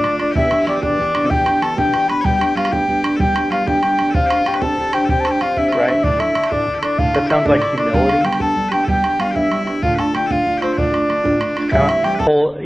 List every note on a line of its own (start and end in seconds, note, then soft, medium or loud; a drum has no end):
0.00 0.20 D3 soft
0.00 0.32 D4 medium
0.00 0.18 D5 medium
0.04 0.20 A3 medium
0.04 0.19 D4 medium
0.04 0.18 F4 medium
0.04 bodhran soft
0.19 0.36 D3 soft
0.19 0.36 A3 soft
0.19 0.36 D4 soft
0.19 0.35 F4 soft
0.19 0.35 D5 medium
0.19 bodhran soft
0.32 0.51 E2 medium
0.32 0.52 B2 medium
0.32 0.76 E4 medium
0.32 0.36 G4 medium
0.32 0.65 E5 loud
0.32 bodhran medium
0.36 0.51 E3 medium
0.36 0.51 B3 medium
0.36 0.50 D4 medium
0.36 0.49 G4 medium
0.51 0.65 E3 soft
0.51 0.66 B3 soft
0.51 0.67 D4 soft
0.51 bodhran medium
0.66 0.82 E3 medium
0.66 0.82 B3 medium
0.66 0.81 D4 medium
0.66 0.81 G4 medium
0.66 0.82 D5 medium
0.66 bodhran medium
0.76 0.82 C4 medium
0.82 0.99 E2 soft
0.82 0.99 B2 soft
0.82 0.97 E3 soft
0.82 0.98 B3 medium
0.82 1.26 D4 medium
0.82 0.99 D4 soft
0.82 0.98 G4 medium
0.82 1.32 D5 medium
0.82 bodhran medium
0.98 1.14 E3 medium
0.98 1.15 B3 medium
0.98 1.13 D4 medium
0.98 1.13 G4 medium
0.98 bodhran soft
1.14 1.29 E3 soft
1.14 1.30 B3 soft
1.14 1.30 D4 medium
1.14 1.30 G4 medium
1.14 bodhran medium
1.26 1.46 E2 medium
1.26 1.62 G4 medium
1.26 1.30 A4 medium
1.30 1.46 B2 medium
1.30 1.46 E3 medium
1.30 1.46 B3 medium
1.30 1.46 D4 medium
1.30 1.44 G4 medium
1.30 1.64 G5 loud
1.30 bodhran medium
1.46 1.60 E3 soft
1.46 1.61 B3 soft
1.46 1.62 D4 medium
1.46 1.62 G4 medium
1.46 bodhran medium
1.61 1.77 E3 medium
1.61 1.76 B3 medium
1.61 1.76 D4 medium
1.61 1.75 G4 medium
1.61 1.78 A4 medium
1.61 1.77 A5 medium
1.61 bodhran medium
1.77 1.94 E2 medium
1.77 1.94 B2 medium
1.77 1.91 E3 medium
1.77 1.92 B3 medium
1.77 1.93 D4 medium
1.77 1.93 G4 medium
1.77 2.09 G4 medium
1.77 2.07 G5 loud
1.77 bodhran medium
1.92 2.09 E3 medium
1.92 2.09 B3 medium
1.92 2.08 D4 medium
1.92 2.07 G4 medium
1.92 bodhran medium
2.09 2.23 E3 soft
2.09 2.23 B3 soft
2.09 2.23 D4 soft
2.09 2.21 B4 medium
2.09 2.26 B5 medium
2.09 bodhran medium
2.21 2.40 G3 medium
2.21 2.40 B3 medium
2.21 2.39 D4 medium
2.21 2.25 C#5 medium
2.21 2.56 G5 loud
2.21 bodhran medium
2.25 2.35 G4 medium
2.25 2.38 G4 medium
2.35 2.46 G4 medium
2.35 2.56 G4 medium
2.41 2.55 B3 soft
2.41 2.55 D4 soft
2.41 bodhran medium
2.46 2.56 G4 medium
2.55 2.72 G3 medium
2.55 2.71 B3 medium
2.55 2.70 D4 medium
2.55 2.72 F4 medium
2.55 2.70 G4 medium
2.55 2.74 F5 medium
2.55 bodhran medium
2.65 bodhran medium
2.71 2.86 G3 soft
2.71 2.86 B3 medium
2.71 2.87 D4 medium
2.71 2.87 G4 medium
2.71 3.16 G4 medium
2.71 2.99 G5 medium
2.71 bodhran medium
2.87 3.03 G3 soft
2.87 3.04 B3 medium
2.87 3.03 D4 medium
2.87 3.02 G4 medium
2.87 bodhran soft
3.03 3.19 B3 soft
3.03 3.19 D4 soft
3.03 3.19 G4 medium
3.03 bodhran medium
3.16 3.35 G3 medium
3.16 3.36 B3 medium
3.16 3.35 D4 medium
3.16 3.51 G4 medium
3.16 3.20 A4 medium
3.16 bodhran medium
3.21 3.33 G4 medium
3.21 3.50 G5 loud
3.34 3.50 B3 soft
3.34 3.51 D4 soft
3.34 3.51 G4 medium
3.34 bodhran medium
3.50 3.66 G3 medium
3.50 3.66 B3 medium
3.50 3.66 D4 medium
3.50 3.67 F4 medium
3.50 3.65 G4 medium
3.50 3.66 F5 medium
3.50 bodhran medium
3.66 3.81 G3 medium
3.66 3.82 B3 medium
3.66 3.83 D4 medium
3.66 3.82 G4 medium
3.66 4.11 G4 medium
3.66 4.12 G5 loud
3.66 bodhran medium
3.82 3.98 G3 medium
3.82 3.99 B3 medium
3.82 3.97 G4 medium
3.82 bodhran medium
3.98 4.14 B3 soft
3.98 4.14 D4 soft
3.98 4.14 G4 soft
3.98 bodhran medium
4.11 4.30 C4 medium
4.11 4.26 F4 medium
4.11 4.14 A4 medium
4.11 bodhran medium
4.15 4.30 D4 medium
4.15 4.30 G4 medium
4.15 4.28 C5 medium
4.15 4.49 F5 loud
4.26 4.55 F4 medium
4.26 4.30 G4 medium
4.26 4.46 C5 medium
4.31 4.45 D4 soft
4.31 bodhran medium
4.46 4.62 C4 medium
4.46 4.62 D4 medium
4.46 4.62 G4 medium
4.46 4.61 C5 medium
4.46 4.65 G5 medium
4.46 bodhran medium
4.54 4.61 B4 medium
4.54 bodhran medium
4.61 4.76 C4 medium
4.61 4.77 D4 medium
4.61 4.78 G4 medium
4.61 4.93 A4 medium
4.61 4.78 C5 medium
4.61 4.96 A5 medium
4.61 bodhran medium
4.78 4.93 C4 soft
4.78 4.94 D4 medium
4.78 4.93 G4 medium
4.78 4.92 C5 medium
4.78 bodhran soft
4.93 5.09 D4 soft
4.93 5.05 G4 medium
4.93 5.09 G4 soft
4.93 5.09 C5 medium
4.93 5.10 G5 medium
4.93 bodhran medium
5.05 5.25 C4 medium
5.05 5.09 A4 medium
5.05 bodhran medium
5.09 5.25 D4 medium
5.09 5.27 G4 medium
5.09 5.26 G4 medium
5.09 5.24 C5 medium
5.09 5.22 G5 medium
5.20 5.33 A5 medium
5.25 5.41 D4 soft
5.25 5.41 G4 soft
5.25 5.30 A4 medium
5.25 5.41 C5 soft
5.25 bodhran medium
5.30 5.41 G4 medium
5.30 5.43 G5 medium
5.41 5.57 C4 medium
5.41 5.57 D4 medium
5.41 5.58 F4 medium
5.41 5.56 G4 medium
5.41 5.56 C5 medium
5.41 5.59 F5 medium
5.41 bodhran medium
5.57 5.71 C4 medium
5.57 5.72 D4 medium
5.57 5.69 E4 medium
5.57 5.73 G4 medium
5.57 5.72 C5 medium
5.57 5.88 E5 medium
5.57 bodhran medium
5.69 5.88 C4 soft
5.69 5.84 E4 medium
5.69 5.72 F4 soft
5.69 bodhran medium
5.73 5.88 D4 medium
5.73 5.88 G4 soft
5.73 5.87 C5 medium
5.84 5.90 D4 medium
5.84 6.04 C5 soft
5.84 bodhran soft
5.89 6.04 D4 soft
5.89 6.04 E4 medium
5.89 6.04 G4 soft
5.89 6.05 E5 medium
6.03 6.20 D2 medium
6.03 6.20 A2 medium
6.03 6.20 D3 medium
6.03 6.19 D4 medium
6.03 6.20 D4 medium
6.03 6.19 E4 medium
6.03 6.18 A4 medium
6.03 6.22 D5 loud
6.03 bodhran medium
6.19 6.33 D3 soft
6.19 6.34 D4 soft
6.19 6.47 E4 medium
6.19 6.35 E4 soft
6.19 6.35 A4 medium
6.19 6.54 E5 medium
6.19 bodhran medium
6.35 6.51 D3 medium
6.35 6.50 D4 medium
6.35 6.50 E4 medium
6.35 6.49 A4 medium
6.35 bodhran medium
6.44 6.51 G4 medium
6.44 bodhran medium
6.51 6.67 D2 medium
6.51 6.67 A2 soft
6.51 6.66 D3 medium
6.51 6.75 D4 medium
6.51 6.67 D4 medium
6.51 6.67 E4 medium
6.51 6.67 A4 soft
6.51 6.83 D5 medium
6.51 bodhran medium
6.67 6.83 D3 medium
6.67 6.83 D4 medium
6.67 6.82 E4 medium
6.67 6.81 A4 medium
6.67 bodhran soft
6.75 6.79 G4 medium
6.79 6.99 D4 medium
6.79 6.83 E4 medium
6.79 6.98 A4 medium
6.79 bodhran medium
6.83 6.98 D3 soft
6.83 6.98 D4 soft
6.83 6.98 E4 soft
6.83 7.00 D5 medium
6.98 7.14 D2 medium
6.98 7.14 A2 medium
6.98 7.15 D3 medium
6.98 7.14 D4 medium
6.98 7.13 E4 medium
6.98 7.27 F4 medium
6.98 7.12 A4 medium
6.98 7.30 F5 medium
6.98 bodhran medium
7.13 7.28 D3 soft
7.13 7.29 D4 medium
7.13 7.30 E4 soft
7.13 7.30 A4 medium
7.13 bodhran medium
7.27 7.45 D3 medium
7.27 7.44 D4 medium
7.27 7.46 E4 medium
7.27 7.30 G4 medium
7.27 7.48 E5 medium
7.27 bodhran medium
7.31 7.44 E4 medium
7.31 7.44 A4 medium
7.45 7.62 D2 soft
7.45 7.62 A2 medium
7.45 7.59 D3 medium
7.45 7.60 D4 medium
7.45 7.58 D4 medium
7.45 7.61 E4 medium
7.45 7.61 A4 medium
7.45 7.77 D5 medium
7.45 bodhran medium
7.58 7.77 D3 soft
7.58 7.77 D4 medium
7.58 7.79 E4 medium
7.58 7.62 G4 medium
7.58 bodhran medium
7.63 7.76 E4 medium
7.63 7.75 A4 medium
7.76 7.92 D3 soft
7.76 7.93 D4 soft
7.76 7.94 D4 medium
7.76 7.93 E4 soft
7.76 7.93 A4 soft
7.76 7.92 D5 medium
7.76 bodhran medium
7.93 8.09 G3 medium
7.93 8.09 B3 medium
7.93 8.08 D4 medium
7.93 8.21 F4 medium
7.93 8.06 G4 medium
7.93 8.27 F5 loud
7.93 bodhran medium
8.08 8.23 B3 soft
8.08 8.24 D4 medium
8.08 8.24 G4 medium
8.08 bodhran medium
8.21 8.40 G3 medium
8.21 8.39 B3 medium
8.21 8.39 D4 medium
8.21 8.41 G4 medium
8.21 8.25 A4 medium
8.21 bodhran medium
8.26 8.38 G4 medium
8.26 8.41 G5 medium
8.33 bodhran medium
8.39 8.54 G3 soft
8.39 8.55 B3 medium
8.39 8.56 D4 soft
8.39 8.56 G4 medium
8.39 8.69 A4 medium
8.39 8.70 A5 medium
8.39 bodhran medium
8.55 8.72 G3 soft
8.55 8.72 B3 medium
8.55 8.71 D4 medium
8.55 8.70 G4 medium
8.55 bodhran soft
8.69 8.87 D4 soft
8.69 8.87 G4 medium
8.69 8.84 G4 medium
8.69 8.73 B4 medium
8.69 8.87 G5 medium
8.69 bodhran medium
8.74 8.87 B3 medium
8.84 9.03 G3 medium
8.84 9.04 B3 medium
8.84 9.03 D4 medium
8.84 8.88 A4 medium
8.84 bodhran medium
8.88 9.20 G4 medium
8.88 9.01 G4 medium
8.88 9.22 G5 medium
9.03 9.18 B3 soft
9.03 9.19 D4 soft
9.03 9.19 G4 medium
9.03 bodhran medium
9.18 9.35 G3 medium
9.18 9.34 B3 medium
9.18 9.33 D4 medium
9.18 9.31 F4 medium
9.18 9.33 G4 medium
9.18 9.38 F5 medium
9.18 bodhran medium
9.31 9.49 B3 medium
9.31 9.51 D4 medium
9.31 9.35 G4 medium
9.31 9.50 G4 medium
9.35 9.49 G3 medium
9.35 9.82 E4 medium
9.35 9.62 E5 medium
9.35 bodhran medium
9.50 9.66 G3 medium
9.50 9.67 B3 medium
9.50 9.66 D4 medium
9.50 9.65 G4 medium
9.50 bodhran medium
9.66 9.82 B3 soft
9.66 9.82 D4 soft
9.66 9.82 G4 soft
9.66 bodhran soft
9.82 9.98 D2 medium
9.82 9.98 A2 medium
9.82 9.98 D3 medium
9.82 9.98 A3 medium
9.82 9.97 D4 medium
9.82 9.95 F4 medium
9.82 9.96 F4 medium
9.82 10.01 F5 medium
9.82 bodhran medium
9.95 10.14 D4 medium
9.95 10.14 F4 medium
9.95 10.15 A4 medium
9.95 9.99 B4 medium
9.95 bodhran medium
9.99 10.12 D3 soft
9.99 10.13 A3 soft
9.99 10.15 A5 medium
10.13 10.29 D3 medium
10.13 10.29 A3 medium
10.13 10.29 D4 medium
10.13 10.28 F4 medium
10.13 10.27 G4 medium
10.13 10.33 G5 medium
10.13 bodhran medium
10.27 10.43 D3 soft
10.27 10.44 A3 medium
10.27 10.45 D4 medium
10.27 10.46 F4 medium
10.27 10.31 A4 medium
10.27 bodhran medium
10.31 10.46 D2 medium
10.31 10.46 A2 soft
10.31 10.58 F4 medium
10.31 10.62 F5 medium
10.44 10.61 D3 soft
10.44 10.61 A3 medium
10.44 10.61 D4 medium
10.44 10.60 F4 medium
10.44 bodhran soft
10.58 10.73 C4 medium
10.58 10.77 F4 medium
10.58 10.62 G4 medium
10.62 10.76 D3 medium
10.62 10.77 A3 soft
10.62 10.77 D4 soft
10.62 10.80 C5 medium
10.62 bodhran medium
10.73 10.77 E4 medium
10.77 10.93 D2 medium
10.77 10.93 A2 medium
10.77 10.93 D3 medium
10.77 10.93 A3 medium
10.77 11.69 D4 medium
10.77 10.92 D4 medium
10.77 10.91 F4 medium
10.77 11.57 D5 medium
10.77 bodhran medium
10.92 11.06 D3 soft
10.92 11.07 A3 soft
10.92 11.08 D4 soft
10.92 11.09 F4 medium
10.92 bodhran medium
11.07 11.24 D3 medium
11.07 11.23 A3 medium
11.07 11.23 D4 medium
11.07 11.22 F4 medium
11.07 bodhran soft
11.24 11.41 D2 medium
11.24 11.41 A2 medium
11.24 11.38 D3 medium
11.24 11.39 A3 medium
11.24 11.40 D4 medium
11.24 11.40 F4 medium
11.24 bodhran medium
11.39 11.56 D3 soft
11.39 11.56 A3 medium
11.39 11.55 D4 medium
11.39 11.54 F4 medium
11.39 bodhran medium
11.55 11.71 D3 soft
11.55 11.71 A3 soft
11.55 11.72 D4 soft
11.55 11.72 F4 medium
11.55 bodhran soft
11.69 11.87 A2 medium
11.69 11.88 E3 medium
11.69 11.88 G3 medium
11.69 11.87 C4 medium
11.69 12.28 E4 medium
11.69 12.04 E4 medium
11.69 11.72 G4 medium
11.69 11.86 G4 medium
11.69 12.06 E5 loud
11.69 bodhran medium
11.87 12.03 G3 soft
11.87 12.03 C4 soft
11.87 12.03 G4 medium
11.87 bodhran medium
12.03 12.19 E3 medium
12.03 12.18 G3 medium
12.03 12.18 C4 medium
12.03 12.28 G4 medium
12.03 12.15 G4 medium
12.03 12.17 G4 medium
12.03 12.19 G5 medium
12.03 bodhran medium
12.15 12.28 G4 medium
12.15 12.19 B4 medium
12.19 12.28 A2 soft
12.19 12.28 E3 soft
12.19 12.28 G3 medium
12.19 12.28 C4 medium
12.19 12.28 A4 medium
12.19 12.28 A5 medium
12.19 bodhran medium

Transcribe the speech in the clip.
break it down. Hmm. Just be willing to even think about reading it in your mind. Right. That sounds like humility. Yeah. To kind of hold,